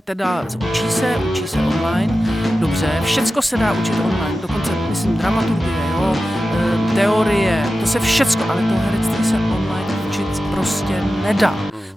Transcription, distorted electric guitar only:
0.61 A2 E3 A3
1.17 F#3 C#4 F#4
1.36 muted distorted electric guitar stroke
1.53 D3 A3 D4
1.72 E3 B3 E4
1.90 A2 E3
2.08 A2 E3
2.26 A2 E3 A3
2.46 A2 E3
2.64 F#3 C#4 F#4
2.82 E3 B3 E4
3.00 A2 E3 A3
3.19 muted distorted electric guitar stroke
3.55 A2 E3 A3
4.10 F#3 C#4 F#4
4.31 muted distorted electric guitar stroke
4.49 D3 A3 D4
4.67 E3 B3 E4
4.86 A2 E3
5.05 A2 E3
5.23 A2 E3 A3
5.43 A2 E3
5.60 E3 B3 E4
5.98 D3 A3 D4
6.15 G3 D4 G4
6.35 A2 E3 A3
6.53 A2 E3 A3
6.71 A3
6.75 E3
6.90 A2 E3 A3
7.08 E3 A3
7.65 A2 E3 A3
7.83 E3 A3
8.02 A2 E3 A3
8.20 E3 A3
8.38 A2 E3 A3
8.57 A3
8.61 E3
9.13 A2 E3 A3
9.32 E3 A3
9.50 G2 D3
9.54 G3
9.69 D3 G3
9.88 G2 D3 G3
10.06 G3
10.10 D3
10.63 G2 D3 G3
10.82 D3 G3
11.01 G2 D3 G3
11.18 D3 G3
11.38 G2 D3 G3
11.56 D3 G3

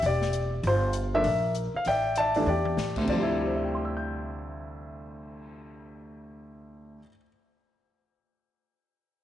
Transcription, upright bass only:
0.03 E1
0.63 G1
1.25 A#1
1.74 muted upright bass stroke
1.86 A1
2.46 E2
2.77 A2
3.07 D2

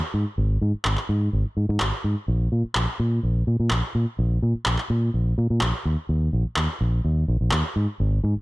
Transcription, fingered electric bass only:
0.14 G#2
0.38 G#1
0.61 G#2
0.74 muted fingered electric bass stroke
0.85 G#1
1.09 G#2
1.33 G#1
1.57 G#2
1.69 G#2
1.80 G#1
2.04 G#2
2.28 A#1
2.52 A#2
2.64 muted fingered electric bass stroke
2.75 A#1
2.99 A#2
3.23 A#1
3.47 A#2
3.60 A#2
3.71 A#1
3.95 A#2
4.19 A#1
4.42 A#2
4.55 muted fingered electric bass stroke
4.66 A#1
4.90 A#2
5.14 A#1
5.38 A#2
5.50 A#2
5.61 A#1
5.85 D#2
6.09 D#2
6.33 A#1
6.57 D#2
6.81 A#1
7.04 D#2
7.28 A#1
7.41 A#1
7.52 D#2
7.76 G#2
8.00 G#1
8.24 G#2
8.36 muted fingered electric bass stroke

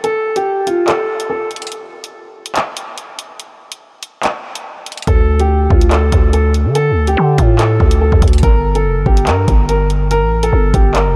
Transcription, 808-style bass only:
5.07 D2
5.70 D2
6.12 D2
6.65 D3
6.91 D2
7.17 D3
7.38 A2
7.80 D2
8.12 D2
8.22 D2
8.43 G1
8.85 F1
8.96 G1
9.06 G1
9.27 G2
9.48 G1
10.22 A1
10.53 G1
10.74 G1
11.06 F1

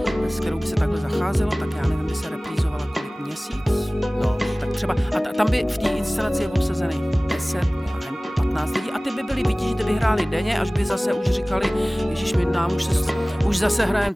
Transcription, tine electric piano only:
0.04 G3 A3 D4 F#4 A4
0.77 G#3 G#4
1.13 A#3 C#4 F#4 A#4
3.66 G#3 B3 F#4 G#4 A#4
4.03 B3 B4
5.12 D#4 D#5
5.49 A#3 B3 F#4
5.78 E5
5.84 G3 D4 F#4 D5
6.20 C#4 C#5
6.56 A#3 C#4 F#4
8.37 A#3 C#4 F#4
9.39 F4
9.45 F#3 B3 F#4 A#4
9.81 G#3 G#4
10.90 B3 B4
11.62 G3 A3 D4 F#4 A4
12.34 A#3 C#4 F#4 A#4
13.07 A#3 A#4
13.64 G#3 G#4
13.79 A#3 B3 F#4

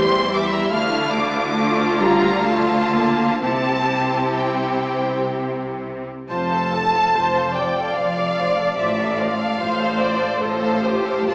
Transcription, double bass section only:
Already playing: E2
0.72 D2
3.43 C2
6.31 F1
7.16 F1
7.97 F1
8.78 A1
9.60 A1
10.42 A1
11.29 A#1

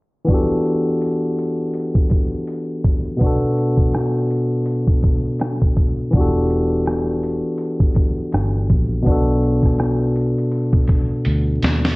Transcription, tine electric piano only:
0.25 E3 B3 D4
0.31 F#4 G4 A4
3.17 B2 B3
3.21 D4 F#4
3.26 A4
6.11 E3 B3
6.15 D4 F#4 G4
6.21 A4
9.02 B2 B3
9.07 D4 F#4
9.12 A4

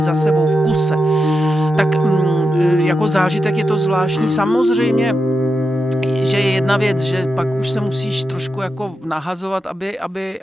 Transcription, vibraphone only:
Already playing: D#4
0.22 A#4
0.47 G4
0.97 G4
1.23 D#4
1.75 G4
2.00 G4
2.52 F4
2.79 D#4
3.33 G4
3.61 G4
4.17 D#4
4.46 F4
4.74 C4
4.79 D#4
4.83 G4
4.87 C5

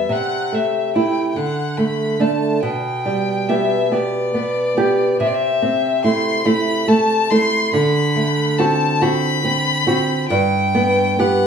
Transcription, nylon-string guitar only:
0.09 C3
0.52 A3
0.95 A3 E4
1.36 D3
1.78 A3
2.20 A3 D4
2.63 B2
3.06 G3
3.49 B3 G4
3.91 B3 G4
4.34 B3
4.77 B3 G4
5.20 C3
5.62 C4
6.04 A3 E4
6.45 A3 E4
6.88 A3
7.31 A3 E4
7.73 D3
8.16 A3
8.59 C4 F#4
9.01 C4 F#4
9.44 C4
9.87 C4 F#4
10.30 G2
10.75 B3
11.19 B3 G4

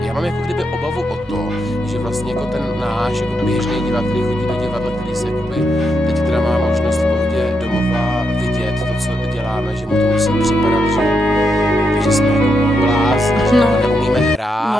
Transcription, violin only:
Already playing: G#4
0.21 G#4
0.58 A#4
0.95 B4
1.29 B4
5.55 C#5
7.72 D#5
9.91 C#5
10.26 B4
10.64 A#4
10.98 G#4
12.05 C#5
12.40 B4
12.76 A#4
13.12 G#4
13.46 C#5
13.82 B4
14.17 D#5

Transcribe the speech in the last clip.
já, mám jako kdyby obavu o to, že vlastně jako ten náš jako běžný divák, který chodí do divadla, který si jakoby teď která má možnost v pohodě domov znova vidět to, co děláme, že mu to musí připadat, že že jsme jako blázni, že no. jako neumíme hrát